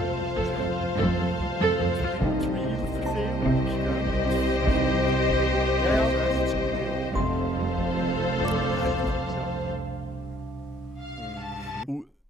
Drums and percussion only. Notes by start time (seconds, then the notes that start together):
0.37 taiko
0.98 taiko
1.40 taiko low
1.60 taiko high
1.80 taiko low-mid
2.01 taiko low
2.21 taiko
2.83 taiko
3.45 taiko
3.86 taiko low
4.06 taiko
4.67 taiko
5.29 taiko
5.91 taiko
6.32 taiko low
6.53 taiko
7.15 taiko
7.78 taiko
8.41 taiko
8.83 taiko low
9.05 taiko